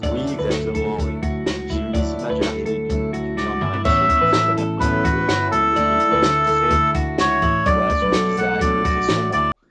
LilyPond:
<<
  \new Staff \with { instrumentName = "Melodica" } { \time 4/4 \key d \major \tempo 4 = 126 r1 | r2. d''4 | e''4. r8 b'4. a'8~ | a'2~ a'8 r8 cis''4 |
d''4. fis''8 d''4. d''8 | }
  \new Staff \with { instrumentName = "Clean electric guitar" } { \time 4/4 \key d \major d''8. b'16 a'8 a'4 fis'8 fis'8 e'8 | d''8. b'16 a'8 a'4 fis'8 fis'8 e'8 | cis''8. b'16 a'8 a'4 fis'8 fis'8 e'8 | d''8. b'16 a'8 a'4 fis'8 fis'8 e'8 |
d''8. b'16 a'8 a'4 fis'8 fis'8 e'8 | }
  \new Staff \with { instrumentName = "Steel-string acoustic guitar" } { \time 4/4 \key d \major <d fis a d' e'>2 <fis a d' e'>4. <a d' e'>8 | <d fis a d' e'>2 <fis a d' e'>4. <a d' e'>8 | <a, e b cis' e'>8 <b cis' e'>8 <e b cis' e'>8 <b cis' e'>8 <a, e b cis' e'>8 <b cis' e'>8 <e b cis' e'>8 <b cis' e'>8 | <d a d' e'>8 <a e'>8 <d a d' e'>8 <a d' e'>8 <d a d' e'>8 <a d' e'>8 <d a d' e'>8 <a d' e'>8 |
<b, fis a d' fis'>8 <a d' fis'>8 <fis a d' fis'>8 <a d' fis'>8 <b, fis a d' fis'>8 <a d' fis'>8 <fis a d' fis'>8 <a d' fis'>8 | }
  \new Staff \with { instrumentName = "Picked electric bass" } { \clef bass \time 4/4 \key d \major d,8 r16 d,16 d,8 d,8 d,8 d,8 cis,8 cis,8 | d,8 r16 d,16 d,8 d,8 d,8 d,8 cis,8 g,,8 | a,,8 r16 a,,16 a,,8 a,,8 a,,8 a,,8 g,,8 cis,8 | d,8 r16 d,16 d,8 d,8 d,8 d,8 cis,8 a,,8 |
b,,8 r16 b,,16 b,,8 b,,8 b,,8 b,,8 a,,8 d,8 | }
  \new DrumStaff \with { instrumentName = "Drums" } \drummode { \time 4/4 <hh bd>8 hh8 <hh sn>8 <hh bd>8 <hh bd>8 <hh bd>8 <hh sn>8 <hh bd>8 | <hh bd>8 hh8 <hh sn>8 hh8 <hh bd>8 hh8 sn8 toml16 tomfh16 | <cymc bd>8 <hh bd>8 <hh sn>8 hh8 <hh bd>8 <hh bd>8 <hh sn>8 hh8 | hh8 hh8 <hh sn>8 hh8 <hh bd>8 <hh bd>8 <hh sn>8 <hh bd>8 |
<hh bd>8 <hh bd>8 <hh sn>8 hh8 <hh bd>8 <hh bd>8 <hh sn>8 hh8 | }
>>